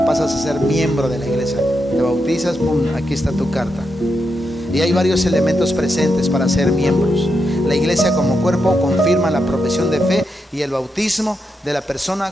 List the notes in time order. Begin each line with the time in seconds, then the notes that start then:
Already playing: E2 G#3 C#4 E4 E5 F#5 G#5
0.61 C#2 G#4
1.26 G#3 B4
1.58 C#5
1.91 B3 E4 B4
2.60 D#2 A#4
3.31 G3
4.00 A#3 F4
4.68 F#2
4.91 F#3
5.12 F#4
5.33 A#3 C#5
5.56 F#4
5.79 A#3
5.99 F#3 A#4
6.22 C#3
6.45 F#3
6.64 D#2 F#4
6.83 A#4
6.88 F#3
6.98 G#4
7.10 F#4
7.32 A#3
7.55 F#4
7.65 A#4
7.78 A#3
7.99 F#3 D#5
8.23 A#2
8.45 F#3
8.65 F#2 C#5
8.89 F#3
8.99 D#5
9.13 F#4
9.35 A#3
9.57 A#4
9.79 F#4
10.00 F#3 C#5